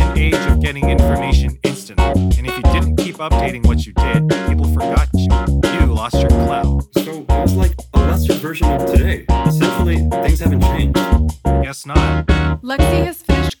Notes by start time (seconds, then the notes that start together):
0.00 F#3 C#4 F4 A#4
0.15 C#2, muted clean electric guitar stroke, closed hi-hat, shaker
0.32 F#3 C#4 F4 A#4, snare, closed hi-hat, shaker
0.48 D#2, kick, shaker
0.65 muted clean electric guitar stroke, closed hi-hat, shaker
0.82 C#2 F#3 C#4 F4 A#4, shaker
0.98 D#2 F#3 C#4 F4 A#4, kick, closed hi-hat, shaker
1.15 shaker
1.32 C#2, kick, closed hi-hat
1.48 muted clean electric guitar stroke, shaker
1.64 muted clean electric guitar stroke, snare, closed hi-hat, shaker
1.81 shaker
1.98 F#3 C#4 F4 F#4 A#4, muted fingered electric bass stroke, kick, closed hi-hat, shaker
2.14 F#2, muted clean electric guitar stroke, snare, shaker
2.31 kick, closed hi-hat, shaker
2.47 F#4, muted clean electric guitar stroke, closed hi-hat, shaker
2.63 D#2 F#3 C#4 F4 C5, kick, snare, closed hi-hat
2.81 muted clean electric guitar stroke, closed hi-hat, shaker
2.97 muted clean electric guitar stroke, snare, closed hi-hat, shaker
3.14 muted clean electric guitar stroke, shaker
3.31 F#3 C#4 F4 A#4, kick, closed hi-hat, shaker
3.48 muted clean electric guitar stroke, shaker
3.63 D#2, kick, closed hi-hat, shaker
3.80 shaker
3.96 F#3 C#4 F4 A#4, muted fingered electric bass stroke, kick, closed hi-hat
4.14 D#3, shaker
4.29 F#3 C#4 F4 A#4, muted fingered electric bass stroke, snare, closed hi-hat, shaker
4.47 D#2, shaker
4.63 muted clean electric guitar stroke, closed hi-hat, shaker
4.80 F#3 C#4 F4 A#4, snare, shaker
4.97 muted fingered electric bass stroke, muted clean electric guitar stroke, kick, closed hi-hat, shaker
5.14 F#2, shaker
5.30 F#3 C#4 F4 A#4, kick, snare, closed hi-hat
5.46 C#2, closed hi-hat, shaker
5.63 F#3 C#4 F4 A#4, snare, closed hi-hat, shaker
5.80 D#2, kick, shaker
5.96 muted clean electric guitar stroke, closed hi-hat, shaker
6.13 C#2 F#3 C#4 F4 A#4, shaker
6.30 D#2 F#3 C#4 F4 A#4, kick, closed hi-hat, shaker
6.47 shaker
6.63 C#2, closed hi-hat
6.79 muted clean electric guitar stroke, shaker
6.96 muted clean electric guitar stroke, snare, closed hi-hat, shaker
7.12 shaker
7.29 F#3 C#4 F4 A#4, muted fingered electric bass stroke, kick, closed hi-hat, shaker
7.45 F#2, muted clean electric guitar stroke, snare, shaker
7.62 kick, closed hi-hat, shaker
7.79 muted clean electric guitar stroke, closed hi-hat, shaker
7.95 D#2 F#3 C#4 F4 C5, kick, snare, closed hi-hat
8.12 muted clean electric guitar stroke, closed hi-hat, shaker
8.29 muted clean electric guitar stroke, snare, closed hi-hat, shaker
8.46 muted clean electric guitar stroke, shaker
8.62 F#3 C#4 F4 A#4, kick, closed hi-hat, shaker
8.79 F#3 C#4 F4 A#4, shaker
8.95 D#2, kick, closed hi-hat, shaker
9.12 shaker
9.29 F#3 C#4 F4 A#4, muted fingered electric bass stroke, kick, closed hi-hat
9.45 D#3, shaker
9.61 F#3 C#4 F4 A#4, muted fingered electric bass stroke, snare, closed hi-hat, shaker
9.78 D#2, shaker
9.95 muted clean electric guitar stroke, closed hi-hat, shaker
10.11 F#3 C#4 F4 A#4, shaker
10.28 muted clean electric guitar stroke, muted fingered electric bass stroke, kick, closed hi-hat, shaker
10.45 F#2, shaker
10.61 F#3 C#4 F4 A#4, kick, snare, closed hi-hat
10.78 C#2, muted clean electric guitar stroke, shaker
10.94 F#3 C#4 F4 A#4, snare, closed hi-hat, shaker
11.12 D#2, kick, shaker
11.29 muted clean electric guitar stroke, closed hi-hat, shaker
11.45 C#2 F#3 C#4 F4 A#4, shaker
11.95 D#2 F#3 C#4 F4 F#4 A#4, kick, snare, crash
12.28 D#2 F#3 C#4 F4 F#4 A#4, kick, snare
12.78 D#2 F#3 C#4 F4 F#4 A#4, kick, snare
13.29 D#2 F#3 C#4 F4 F#4, kick, snare, crash